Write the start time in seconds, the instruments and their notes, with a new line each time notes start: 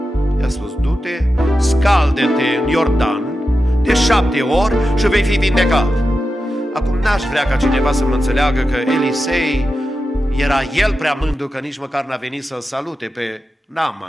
Already playing: synth keys B3 D4 F4 A4
0.14 sub bass G1
0.56 sub bass A1
0.78 sub bass A1
1.20 sub bass B1
1.38 sub bass C2, synth keys B3 D4 E4 F#4
1.47 synth keys G4
2.21 synth keys B3 D4 D#4 A4
2.30 synth keys E4
2.64 sub bass A1
2.87 sub bass A1
3.47 sub bass B1
3.88 sub bass G#1, synth keys B3 D#4 F#4 A#4
4.12 sub bass A#1
4.54 sub bass F1
4.71 sub bass G1, synth keys A#3 D4 F4 A4
5.15 sub bass G1
5.54 synth keys A#3 D4 F4 C5
6.81 sub bass F1
7.03 synth keys G5 A#5
7.22 sub bass G1, synth keys F5 A5
7.45 sub bass G1, synth keys D5 F5
7.62 sub bass F1, synth keys C4 D4 G4 G#4
7.72 synth keys A4
8.87 synth keys C4 D4 G4 A4
9.31 sub bass F1
9.53 sub bass F1
10.14 sub bass E1
10.56 sub bass F1
10.78 sub bass F1
11.20 sub bass F1